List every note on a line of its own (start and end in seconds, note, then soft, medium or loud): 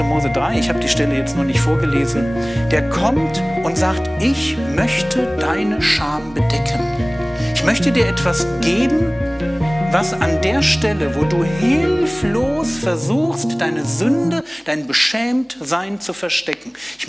0.00 0.52 A#1 loud
0.00 0.94 A#2 loud
0.00 0.32 A#4 loud
0.00 9.57 A#4 medium
0.00 3.13 C#5 medium
0.00 0.51 F5 loud
0.00 3.13 F5 medium
0.00 3.13 C#6 medium
0.14 1.15 C#3 medium
0.34 0.72 F4 medium
0.54 1.51 A#1 loud
0.54 1.55 A#3 medium
0.54 1.31 D#5 medium
0.75 0.90 F4 medium
0.95 1.54 A#2 medium
0.95 1.11 D#4 medium
1.15 1.31 C#4 medium
1.35 2.36 F3 medium
1.35 1.54 C#5 medium
1.55 2.37 A#1 loud
1.55 2.55 A#2 loud
1.55 1.93 A#4 loud
1.55 2.12 A#4 loud
1.75 2.76 C#3 medium
1.95 2.33 F4 medium
2.15 3.16 A#3 medium
2.15 2.92 C#5 loud
2.36 2.47 C#2 loud
2.36 2.51 F4 medium
2.46 2.55 A#1 loud
2.56 2.75 A#1 loud
2.56 3.16 A#2 medium
2.56 2.72 D#4 medium
2.76 3.15 A#1 loud
2.76 2.92 C#4 medium
2.96 3.16 F3 medium
2.96 3.12 C#4 medium
2.96 3.15 C5 medium
3.16 3.74 D#1 loud
3.16 4.16 D#3 loud
3.16 6.35 F#4 medium
3.16 3.54 A#4 loud
3.16 6.35 D#5 medium
3.16 3.73 F5 loud
3.16 6.35 D#6 medium
3.36 4.37 F#3 medium
3.57 3.95 F#4 medium
3.77 4.73 D#2 loud
3.77 4.77 D#4 medium
3.77 4.35 D#5 medium
3.97 4.13 F#4 medium
4.17 4.76 D#3 medium
4.17 4.33 F4 medium
4.37 4.53 D#4 medium
4.57 5.58 A#3 medium
4.57 4.76 C#5 medium
4.77 5.29 D#1 loud
4.77 5.77 D#3 loud
4.77 5.15 A#4 loud
4.77 5.34 C5 loud
4.98 5.98 F#3 medium
5.18 5.56 F#4 medium
5.28 5.54 D#2 loud
5.38 6.38 D#4 medium
5.38 5.57 A#4 loud
5.53 5.77 D#1 loud
5.58 5.74 F#4 medium
5.78 5.97 D#1 loud
5.78 6.38 D#3 medium
5.78 5.94 F4 medium
5.98 6.37 D#1 loud
5.98 6.14 D#4 medium
6.18 6.38 A#3 medium
6.18 6.34 D#4 medium
6.38 6.96 A#1 loud
6.38 7.38 A#2 loud
6.38 6.76 A#4 loud
6.38 9.57 C#5 medium
6.38 9.57 F5 medium
6.38 6.95 F5 loud
6.38 9.57 C#6 medium
6.58 7.59 C#3 medium
6.79 7.17 F4 medium
6.99 7.96 A#1 loud
6.99 8.00 A#3 medium
6.99 7.75 D#5 medium
7.19 7.35 F4 medium
7.39 7.98 A#2 medium
7.39 7.55 D#4 medium
7.59 7.75 C#4 loud
7.79 8.80 F3 medium
7.79 7.99 C#5 medium
7.99 8.82 A#1 loud
7.99 8.99 A#2 loud
7.99 8.37 A#4 loud
7.99 8.56 A#4 loud
8.19 9.20 C#3 medium
8.40 8.78 F4 medium
8.60 9.61 A#3 medium
8.60 9.36 C#5 loud
8.80 8.92 C#2 loud
8.80 8.96 F4 medium
8.90 9.00 A#1 loud
9.00 9.20 A#1 loud
9.00 9.61 A#2 medium
9.00 9.16 D#4 medium
9.20 9.59 A#1 loud
9.20 9.36 C#4 medium
9.40 9.60 F3 medium
9.40 9.56 C#4 medium
9.40 9.60 C5 medium
9.60 10.19 D#1 loud
9.60 10.60 D#3 loud
9.60 12.80 F#4 medium
9.60 9.98 A#4 loud
9.60 12.80 A#4 medium
9.60 12.80 D#5 medium
9.60 10.17 F5 loud
9.60 12.80 D#6 medium
9.81 10.81 F#3 medium
10.01 10.39 F#4 medium
10.21 11.18 D#2 loud
10.21 11.22 D#4 medium
10.21 10.73 D#5 medium
10.41 10.57 F#4 medium
10.61 11.20 D#3 medium
10.61 10.77 F4 medium
10.82 10.97 D#4 medium
11.01 12.02 A#3 medium
11.01 11.21 C#5 medium
11.22 11.73 D#1 loud
11.22 12.21 D#3 loud
11.22 11.60 A#4 loud
11.22 11.78 C5 loud
11.42 12.43 F#3 medium
11.62 12.00 F#4 medium
11.72 11.99 D#2 loud
11.82 12.83 D#4 medium
11.82 12.01 A#4 loud
11.97 12.21 D#1 loud
12.02 12.18 F#4 medium
12.22 12.42 D#1 loud
12.22 12.83 D#3 medium
12.22 12.38 F4 medium
12.42 12.81 D#1 loud
12.42 12.58 D#4 medium
12.62 12.83 A#3 medium
12.62 12.78 D#4 medium
12.83 13.82 A#2 medium
12.83 14.41 C#4 medium
12.83 14.41 F4 medium
12.83 13.21 A#4 loud
12.83 14.41 A#4 medium
12.83 14.41 F5 medium
13.03 14.03 C#3 medium
13.23 13.61 F4 medium
13.43 14.41 A#3 medium
13.63 13.79 F4 medium
13.83 14.41 A#2 medium
13.83 13.99 D#4 medium
14.04 14.19 C#4 medium
14.24 14.41 F3 medium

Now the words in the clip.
Mose 3, ich habe die Stelle jetzt nur nicht vorgelesen, der kommt und sagt, ich möchte deine Scham bedecken. Ich möchte dir etwas geben, was an der Stelle, wo du hilflos versuchst, deine Sünde, dein Beschämtsein zu verstecken, ich